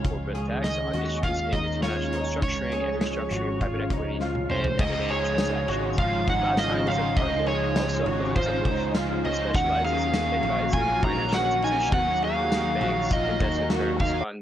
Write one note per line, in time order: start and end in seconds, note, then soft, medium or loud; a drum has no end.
0.00 4.76 G#3 medium
0.04 0.90 C#2 medium
0.04 2.40 D#3 medium
0.04 4.76 C#4 medium
0.04 kick loud
0.04 closed hi-hat medium
0.34 0.94 G#4 medium
0.34 closed hi-hat soft
0.64 1.25 D#5 medium
0.64 snare loud
0.64 closed hi-hat medium
0.93 1.50 D#2 medium
0.93 1.23 F#4 medium
0.93 closed hi-hat soft
1.23 1.53 F4 medium
1.23 1.54 F5 medium
1.23 kick medium
1.23 closed hi-hat medium
1.53 2.42 D#2 medium
1.53 1.83 D#4 medium
1.53 1.83 D#5 medium
1.53 kick medium
1.53 closed hi-hat medium
1.83 2.13 F4 medium
1.83 2.42 C#5 medium
1.83 snare loud
1.83 closed hi-hat medium
2.13 2.42 D#4 medium
2.13 closed hi-hat medium
2.42 3.27 C#2 medium
2.42 4.78 F3 medium
2.42 4.17 C#5 medium
2.42 kick loud
2.42 closed hi-hat medium
2.72 3.31 G#4 medium
2.72 closed hi-hat soft
3.01 snare loud
3.01 closed hi-hat medium
3.31 3.87 G#1 medium
3.31 3.61 F#4 medium
3.31 closed hi-hat soft
3.61 3.91 F4 medium
3.61 kick medium
3.61 closed hi-hat medium
3.90 4.47 C#2 medium
3.90 4.20 D#4 medium
3.90 kick medium
3.90 closed hi-hat medium
4.20 4.50 F4 medium
4.20 snare soft
4.35 high tom soft
4.50 4.78 C2 medium
4.50 4.80 C#4 medium
4.50 4.81 C5 medium
4.50 mid tom medium
4.64 floor tom medium
4.77 5.64 C#2 loud
4.77 5.97 C#3 medium
4.77 9.50 C#3 medium
4.77 9.50 F3 medium
4.77 9.50 G#3 medium
4.77 5.96 G#3 medium
4.77 9.50 C#4 medium
4.77 9.51 D#4 medium
4.77 5.11 D#5 medium
4.77 kick loud
4.77 crash loud
4.81 5.99 D#4 medium
4.81 6.00 F4 medium
5.09 5.68 G#4 medium
5.09 6.02 C#5 loud
5.09 ride soft
5.38 snare loud
5.38 ride soft
5.38 tambourine medium
5.68 6.25 G#1 medium
5.68 5.98 F#4 medium
5.68 ride soft
5.97 6.87 G#3 medium
5.97 6.91 D#4 medium
5.97 6.28 F4 medium
5.97 6.88 F4 medium
5.97 6.29 F5 loud
5.97 kick loud
5.97 ride medium
6.02 6.85 C5 medium
6.28 7.13 G#1 medium
6.28 6.58 D#4 medium
6.28 6.59 F#5 loud
6.28 kick medium
6.28 ride soft
6.57 6.88 F4 medium
6.57 6.89 D#5 loud
6.57 snare loud
6.57 ride medium
6.57 tambourine medium
6.86 7.17 C#4 medium
6.86 7.18 F4 soft
6.86 7.17 C5 soft
6.86 7.18 F5 loud
6.86 ride soft
6.91 7.18 D#4 soft
7.15 8.02 C#2 loud
7.15 8.35 C#3 medium
7.15 8.34 G#3 medium
7.15 7.47 D#5 medium
7.15 kick loud
7.15 ride medium
7.19 8.36 D#4 medium
7.19 8.37 F4 medium
7.47 8.06 G#4 medium
7.47 8.36 C#5 medium
7.47 ride soft
7.76 snare loud
7.76 ride soft
7.76 tambourine medium
8.06 8.62 G#1 medium
8.06 8.36 F#4 medium
8.06 ride soft
8.35 9.24 G#3 medium
8.35 9.28 D#4 medium
8.35 8.66 F4 medium
8.35 9.25 F4 medium
8.35 8.91 C5 medium
8.35 kick medium
8.35 ride medium
8.39 9.23 C5 medium
8.65 9.22 C#2 loud
8.65 8.95 D#4 medium
8.65 kick medium
8.65 ride soft
8.95 9.25 F4 medium
8.95 snare loud
8.95 ride medium
8.95 tambourine medium
9.24 9.53 C#2 loud
9.24 9.55 C#4 medium
9.24 9.55 F4 soft
9.24 9.54 C5 medium
9.24 9.56 D#5 medium
9.24 ride soft
9.28 9.56 D#4 soft
9.52 10.40 D#2 loud
9.52 10.76 D#3 medium
9.52 14.25 D#3 medium
9.52 10.70 F#3 medium
9.52 14.25 F#3 medium
9.52 14.25 A#3 medium
9.52 11.90 C#4 medium
9.52 14.25 F#4 medium
9.52 9.85 F#5 loud
9.52 kick loud
9.52 ride medium
9.56 10.72 C#4 medium
9.56 10.73 F#4 medium
9.56 10.75 A#4 loud
9.84 10.44 G#4 medium
9.84 10.73 F5 medium
9.84 ride soft
10.14 snare loud
10.14 ride medium
10.14 tambourine medium
10.43 11.00 A#1 medium
10.43 10.73 F#4 medium
10.43 ride soft
10.71 11.62 F#3 medium
10.71 11.62 C#4 medium
10.71 11.03 F4 medium
10.71 11.63 F#4 medium
10.71 11.04 G#5 loud
10.71 kick medium
10.71 ride medium
10.76 11.61 A#4 medium
11.03 11.92 A#1 medium
11.03 11.33 D#4 medium
11.03 11.34 A#5 loud
11.03 kick medium
11.03 ride soft
11.33 11.63 F#4 medium
11.33 11.64 F#5 loud
11.33 snare loud
11.33 ride medium
11.33 tambourine medium
11.62 11.93 D#4 medium
11.62 11.93 F#4 soft
11.62 11.92 A#4 medium
11.62 11.94 G#5 loud
11.62 ride soft
11.66 11.94 C#4 soft
11.91 12.77 D#2 loud
11.91 13.15 D#3 medium
11.91 13.09 F#3 medium
11.91 14.25 D#4 medium
11.91 12.24 F#5 loud
11.91 kick loud
11.91 ride medium
11.95 13.11 C#4 medium
11.95 13.12 F#4 medium
11.95 13.14 A#4 medium
12.22 12.81 G#4 medium
12.22 13.13 F5 loud
12.22 ride soft
12.52 snare loud
12.52 ride medium
12.52 tambourine medium
12.81 13.38 A#1 medium
12.81 13.11 F#4 medium
12.81 ride soft
13.10 14.00 F#3 medium
13.10 14.01 C#4 medium
13.10 13.41 F4 medium
13.10 14.01 F#4 medium
13.10 13.68 D#5 medium
13.10 kick medium
13.10 ride medium
13.15 13.98 A#4 medium
13.40 13.97 D#2 loud
13.40 13.71 D#4 medium
13.40 kick medium
13.40 ride medium
13.70 14.00 F#4 medium
13.70 snare loud
13.70 ride medium
13.70 tambourine medium
13.99 14.25 D#2 medium
13.99 14.25 D#4 medium
13.99 14.25 F#4 soft
13.99 14.25 A#4 medium
13.99 14.25 F5 loud
13.99 kick medium
13.99 ride soft
14.04 14.25 C#4 soft